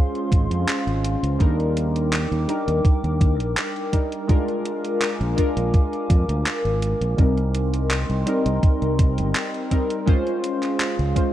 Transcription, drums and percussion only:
0.15 closed hi-hat soft
0.32 kick loud
0.32 closed hi-hat medium
0.51 closed hi-hat soft
0.68 clap loud
0.68 closed hi-hat medium
0.87 closed hi-hat soft
1.04 closed hi-hat medium
1.24 closed hi-hat medium
1.40 kick loud
1.40 closed hi-hat soft
1.60 closed hi-hat soft
1.77 closed hi-hat medium
1.96 closed hi-hat soft
2.13 clap loud
2.13 closed hi-hat medium
2.32 closed hi-hat soft
2.49 closed hi-hat medium
2.68 closed hi-hat soft
2.85 kick loud
2.85 closed hi-hat medium
3.04 closed hi-hat soft
3.21 kick loud
3.21 closed hi-hat medium
3.40 closed hi-hat soft
3.57 clap loud
3.57 closed hi-hat medium
3.76 closed hi-hat soft
3.93 kick medium
3.93 closed hi-hat medium
4.12 closed hi-hat soft
4.29 kick loud
4.29 closed hi-hat medium
4.48 closed hi-hat soft
4.66 closed hi-hat medium
4.85 closed hi-hat soft
5.02 clap loud
5.02 closed hi-hat medium
5.21 closed hi-hat soft
5.38 kick medium
5.38 closed hi-hat medium
5.57 closed hi-hat soft
5.74 kick loud
5.74 closed hi-hat medium
5.93 closed hi-hat soft
6.10 kick loud
6.10 closed hi-hat medium
6.29 closed hi-hat soft
6.46 clap loud
6.46 closed hi-hat medium
6.65 closed hi-hat soft
6.82 closed hi-hat medium
7.02 closed hi-hat soft
7.18 kick loud
7.18 closed hi-hat soft
7.38 closed hi-hat soft
7.55 closed hi-hat medium
7.74 closed hi-hat soft
7.91 clap loud
7.91 closed hi-hat medium
8.10 closed hi-hat soft
8.27 closed hi-hat medium
8.46 closed hi-hat soft
8.63 kick loud
8.63 closed hi-hat medium
8.82 closed hi-hat soft
8.99 kick medium
8.99 closed hi-hat medium
9.18 closed hi-hat medium
9.35 clap loud
9.35 closed hi-hat medium
9.54 closed hi-hat soft
9.71 kick medium
9.71 closed hi-hat medium
9.90 closed hi-hat medium
10.08 kick loud
10.08 closed hi-hat medium
10.27 closed hi-hat soft
10.44 closed hi-hat medium
10.63 clap soft
10.63 closed hi-hat soft
10.80 clap loud
10.80 closed hi-hat medium
10.99 closed hi-hat soft
11.16 kick medium
11.16 closed hi-hat medium

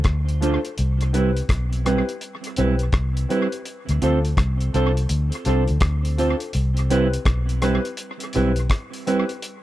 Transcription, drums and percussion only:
0.04 kick loud
0.04 cross-stick loud
0.04 closed hi-hat medium
0.29 closed hi-hat soft
0.42 closed hi-hat medium
0.65 closed hi-hat soft
0.78 closed hi-hat medium
1.01 closed hi-hat medium
1.14 closed hi-hat medium
1.37 closed hi-hat medium
1.49 kick loud
1.49 cross-stick loud
1.49 closed hi-hat medium
1.73 closed hi-hat soft
1.86 cross-stick medium
1.86 closed hi-hat medium
2.09 closed hi-hat medium
2.21 closed hi-hat medium
2.44 closed hi-hat medium
2.56 closed hi-hat medium
2.79 closed hi-hat soft
2.92 kick loud
2.92 cross-stick loud
2.92 closed hi-hat medium
3.17 closed hi-hat medium
3.30 closed hi-hat medium
3.52 closed hi-hat soft
3.65 closed hi-hat medium
3.89 closed hi-hat medium
4.02 closed hi-hat medium
4.25 closed hi-hat medium
4.37 kick loud
4.37 cross-stick loud
4.37 closed hi-hat medium
4.61 closed hi-hat soft
4.74 closed hi-hat medium
4.97 closed hi-hat medium
5.09 closed hi-hat medium
5.32 closed hi-hat medium
5.45 closed hi-hat medium
5.68 closed hi-hat soft
5.80 kick loud
5.80 cross-stick loud
5.80 closed hi-hat medium
6.05 closed hi-hat medium
6.18 closed hi-hat medium
6.40 closed hi-hat soft
6.53 closed hi-hat medium
6.77 closed hi-hat medium
6.91 closed hi-hat medium
7.13 closed hi-hat medium
7.25 kick loud
7.25 cross-stick loud
7.25 closed hi-hat medium
7.49 closed hi-hat soft
7.62 cross-stick medium
7.62 closed hi-hat medium
7.85 closed hi-hat soft
7.97 closed hi-hat medium
8.20 closed hi-hat medium
8.33 closed hi-hat medium
8.56 closed hi-hat soft
8.70 kick loud
8.70 cross-stick loud
8.70 closed hi-hat medium
8.93 closed hi-hat medium
9.07 closed hi-hat medium
9.29 closed hi-hat soft
9.42 closed hi-hat medium

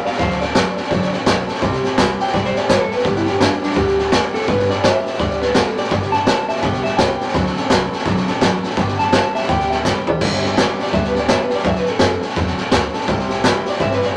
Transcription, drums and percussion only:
0.06 snare soft
0.12 snare soft
0.19 kick loud
0.19 snare soft
0.30 snare soft
0.41 snare soft
0.55 kick medium
0.55 snare loud
0.55 hi-hat pedal medium
0.77 snare soft
0.83 snare soft
0.91 kick loud
0.91 snare soft
1.02 snare soft
1.12 snare soft
1.26 kick medium
1.26 snare loud
1.26 hi-hat pedal medium
1.48 snare soft
1.55 snare soft
1.62 kick loud
1.62 snare soft
1.72 snare soft
1.84 snare soft
1.98 kick medium
1.98 snare loud
1.98 hi-hat pedal medium
2.20 snare soft
2.27 snare soft
2.34 kick loud
2.34 snare soft
2.44 snare soft
2.56 snare soft
2.69 kick medium
2.69 snare loud
2.69 hi-hat pedal medium
2.91 snare soft
2.98 snare soft
3.04 kick loud
3.04 snare soft
3.16 snare soft
3.26 snare soft
3.41 kick medium
3.41 snare loud
3.41 hi-hat pedal medium
3.63 snare soft
3.70 snare soft
3.76 kick loud
3.76 snare soft
3.87 snare soft
3.99 snare soft
4.12 kick medium
4.12 snare loud
4.12 hi-hat pedal medium
4.34 snare soft
4.41 snare soft
4.48 kick loud
4.48 snare soft
4.59 snare soft
4.70 snare soft
4.84 kick medium
4.84 snare loud
4.84 hi-hat pedal medium
5.06 snare soft
5.13 snare soft
5.19 kick loud
5.19 snare soft
5.30 snare soft
5.42 snare soft
5.55 kick medium
5.55 snare loud
5.55 hi-hat pedal medium
5.77 snare soft
5.84 snare soft
5.91 kick loud
5.91 snare soft
6.02 snare soft
6.13 snare soft
6.27 kick medium
6.27 snare loud
6.27 hi-hat pedal medium
6.48 snare soft
6.56 snare soft
6.62 kick loud
6.62 snare soft
6.73 snare soft
6.85 snare soft
6.99 kick medium
6.99 snare loud
6.99 hi-hat pedal medium
7.21 snare soft
7.28 snare soft
7.34 kick loud
7.34 snare soft
7.46 snare soft
7.56 snare soft
7.70 kick medium
7.70 snare loud
7.70 hi-hat pedal medium
7.92 snare soft
7.99 snare soft
8.06 kick loud
8.06 snare soft
8.17 snare soft
8.27 snare soft
8.41 kick medium
8.41 snare loud
8.41 hi-hat pedal medium
8.63 snare soft
8.70 snare soft
8.77 kick loud
8.77 snare soft
8.88 snare soft
8.99 snare soft
9.13 kick medium
9.13 snare loud
9.13 hi-hat pedal medium
9.35 snare soft
9.42 snare soft
9.49 kick loud
9.49 snare soft
9.60 snare soft
9.71 snare soft
9.85 kick medium
9.85 snare medium
9.85 hi-hat pedal medium
10.07 floor tom medium
10.21 kick loud
10.21 snare soft
10.21 crash loud
10.33 snare soft
10.44 snare soft
10.57 kick medium
10.57 snare loud
10.57 hi-hat pedal medium
10.80 snare soft
10.86 snare soft
10.93 kick loud
10.93 snare soft
11.04 snare soft
11.15 snare soft
11.29 kick medium
11.29 snare loud
11.29 hi-hat pedal medium
11.50 snare soft
11.57 snare soft
11.64 kick loud
11.64 snare soft
11.75 snare soft
11.86 snare soft
11.99 kick medium
11.99 snare loud
11.99 hi-hat pedal medium
12.22 snare soft
12.29 snare soft
12.36 kick loud
12.36 snare soft
12.47 snare soft
12.57 snare soft
12.72 kick medium
12.72 snare loud
12.72 hi-hat pedal medium
12.94 snare soft
13.00 snare soft
13.07 kick loud
13.07 snare soft
13.19 snare soft
13.30 snare soft
13.44 kick medium
13.44 snare loud
13.44 hi-hat pedal medium
13.65 snare soft
13.73 snare soft
13.79 kick loud
13.79 snare soft
13.92 snare soft
14.02 snare soft

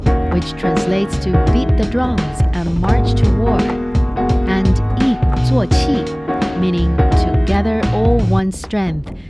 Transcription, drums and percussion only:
0.06 kick loud
0.06 closed hi-hat medium
0.42 closed hi-hat medium
0.77 snare loud
0.77 closed hi-hat medium
1.13 closed hi-hat medium
1.34 kick medium
1.47 kick loud
1.47 closed hi-hat medium
1.69 kick loud
1.83 closed hi-hat medium
2.18 snare loud
2.18 closed hi-hat medium
2.40 kick medium
2.54 open hi-hat medium
2.89 kick loud
2.89 closed hi-hat medium
3.23 kick medium
3.23 closed hi-hat medium
3.59 snare loud
3.59 closed hi-hat medium
3.95 kick loud
3.95 closed hi-hat medium
4.30 kick loud
4.30 closed hi-hat medium
4.65 kick medium
4.65 closed hi-hat medium
5.00 snare loud
5.00 closed hi-hat medium
5.23 kick medium
5.36 open hi-hat medium
5.71 kick loud
5.71 closed hi-hat medium
5.94 snare soft
6.07 closed hi-hat medium
6.42 snare loud
6.42 closed hi-hat medium
6.77 closed hi-hat medium
6.99 kick medium
7.12 kick loud
7.12 closed hi-hat medium
7.34 kick loud
7.47 closed hi-hat medium
7.83 snare loud
7.83 closed hi-hat medium
8.05 kick medium
8.19 open hi-hat medium

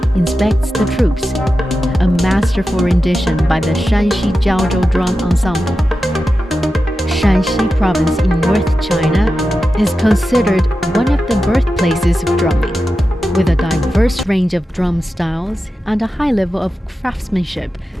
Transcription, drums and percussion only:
0.03 kick loud
0.03 closed hi-hat soft
0.27 open hi-hat loud
0.39 closed hi-hat soft
0.51 kick loud
0.51 closed hi-hat soft
0.75 cross-stick soft
0.75 open hi-hat medium
0.87 closed hi-hat soft
0.99 kick loud
0.99 closed hi-hat soft
1.23 open hi-hat loud
1.35 closed hi-hat soft
1.47 kick loud
1.47 closed hi-hat soft
1.59 cross-stick soft
1.71 open hi-hat medium
1.83 closed hi-hat soft
1.95 kick loud
1.95 closed hi-hat soft
2.19 open hi-hat loud
2.31 closed hi-hat soft
2.43 kick loud
2.43 cross-stick soft
2.43 closed hi-hat soft
2.67 open hi-hat medium
2.79 closed hi-hat soft
2.91 kick loud
2.91 closed hi-hat soft
3.15 open hi-hat loud
3.27 cross-stick soft
3.27 closed hi-hat soft
3.39 kick loud
3.39 closed hi-hat soft
3.63 open hi-hat medium
3.75 closed hi-hat soft
3.87 kick loud
3.87 closed hi-hat soft
4.11 cross-stick soft
4.11 open hi-hat loud
4.23 closed hi-hat soft
4.35 kick loud
4.35 closed hi-hat soft
4.59 open hi-hat medium
4.71 closed hi-hat soft
4.83 kick loud
4.83 closed hi-hat soft
4.95 cross-stick soft
5.07 open hi-hat loud
5.19 closed hi-hat soft
5.31 kick loud
5.31 closed hi-hat soft
5.55 open hi-hat medium
5.67 closed hi-hat soft
5.79 kick loud
5.79 closed hi-hat soft
5.91 cross-stick soft
6.03 open hi-hat loud
6.15 closed hi-hat soft
6.27 kick loud
6.27 closed hi-hat soft
6.51 open hi-hat medium
6.63 closed hi-hat soft
6.75 kick loud
6.75 cross-stick medium
6.75 closed hi-hat soft
6.99 open hi-hat loud
7.11 closed hi-hat soft
7.23 kick loud
7.23 closed hi-hat soft
7.47 open hi-hat medium
7.59 cross-stick medium
7.59 closed hi-hat soft
7.71 kick loud
7.71 closed hi-hat soft
7.95 open hi-hat loud
8.07 closed hi-hat soft
8.19 kick loud
8.19 closed hi-hat soft
8.43 cross-stick medium
8.43 open hi-hat medium
8.55 closed hi-hat soft
8.67 kick loud
8.67 closed hi-hat soft
8.91 open hi-hat loud
9.03 closed hi-hat soft
9.15 kick loud
9.15 closed hi-hat soft
9.27 cross-stick medium
9.39 open hi-hat medium
9.51 closed hi-hat soft
9.63 kick loud
9.63 closed hi-hat soft
9.87 open hi-hat loud
9.99 closed hi-hat soft
10.11 kick loud
10.11 cross-stick medium
10.11 closed hi-hat soft
10.35 open hi-hat medium
10.47 closed hi-hat soft
10.59 kick loud
10.59 closed hi-hat soft
10.83 open hi-hat medium
10.95 cross-stick medium
10.95 closed hi-hat soft
11.07 kick loud
11.07 closed hi-hat soft
11.31 open hi-hat medium
11.43 closed hi-hat soft
11.55 kick loud
11.55 closed hi-hat soft
11.79 cross-stick medium
11.79 open hi-hat loud
11.91 closed hi-hat soft
12.03 kick loud
12.03 closed hi-hat soft
12.27 open hi-hat medium
12.39 closed hi-hat soft
12.51 kick loud
12.51 closed hi-hat soft
12.63 cross-stick soft
12.75 open hi-hat loud
12.87 closed hi-hat soft
12.99 kick loud
12.99 closed hi-hat soft
13.23 open hi-hat medium
13.35 closed hi-hat soft
13.47 kick loud
13.47 closed hi-hat soft
13.59 cross-stick soft
13.71 open hi-hat loud
13.71 low conga medium
13.83 closed hi-hat soft
13.95 kick loud
13.95 closed hi-hat soft
14.19 open hi-hat medium

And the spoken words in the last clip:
Inspects the Troops, a masterful rendition by the Shanxi Jiangzhou Drum Ensemble. Shanxi province in North China is considered one of the birthplaces of drumming, with a diverse range of drum styles and a high level of craftsmanship